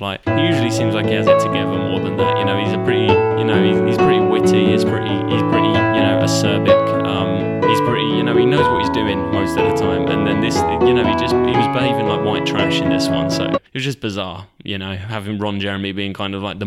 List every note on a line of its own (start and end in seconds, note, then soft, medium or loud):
0.26 2.17 A2 soft
0.26 1.24 E4 medium
0.51 1.50 C#4 soft
0.77 1.26 E3 soft
1.04 1.95 A3 soft
1.27 1.72 E3 soft
1.27 2.16 C#5 medium
1.52 2.20 C#4 soft
1.74 2.19 E3 soft
1.97 2.20 A3 soft
2.19 3.07 A2 soft
2.19 3.05 B4 medium
2.41 3.09 C#4 soft
2.65 3.10 F#3 soft
2.87 3.09 F#4 soft
3.09 4.83 A2 soft
3.09 3.94 A4 medium
3.31 4.20 D4 soft
3.53 3.97 F#3 soft
3.75 4.64 A3 soft
3.98 4.42 F#3 soft
3.98 5.52 F#4 medium
4.21 4.87 D4 soft
4.43 4.87 F#3 soft
4.66 4.87 A3 soft
4.86 5.72 A2 soft
5.09 5.74 D4 soft
5.30 5.75 E3 soft
5.52 5.73 E4 soft
5.74 7.58 A2 medium
5.74 6.66 E4 medium
5.97 6.92 C#4 soft
6.21 6.68 E3 soft
6.44 7.39 A3 soft
6.68 7.16 E3 soft
6.68 7.58 C#5 medium
6.94 7.63 C#4 soft
7.17 7.63 E3 soft
7.40 7.62 A3 soft
7.62 8.56 D3 soft
7.62 8.55 B4 medium
7.86 8.59 D4 soft
8.10 8.59 F#3 soft
8.34 8.59 F#4 soft
8.57 10.53 E2 soft
8.57 9.53 B4 medium
8.83 9.82 C#4 soft
9.08 10.06 E3 soft
9.33 10.30 E4 soft
9.58 10.57 C#3 soft
9.58 10.53 A4 medium
9.83 10.57 C#4 soft
10.07 10.57 E3 soft
10.31 10.56 E4 soft
10.55 11.51 E2 soft
10.55 10.81 G#4 medium
10.81 11.54 B3 soft
10.81 11.04 F#4 soft
11.04 11.54 E3 soft
11.04 11.29 E4 medium
11.30 11.54 B2 soft
11.30 11.54 F#4 soft
11.54 13.50 C#3 soft
11.54 12.55 G#4 medium
11.80 12.84 C#4 soft
12.06 12.58 E3 soft
12.34 13.30 E4 soft
12.59 13.07 E3 soft
12.59 13.51 E5 medium
12.85 13.55 C#4 soft
13.08 13.54 E3 soft
13.31 13.54 E4 soft
13.53 13.58 A2 soft
13.53 13.58 C#5 medium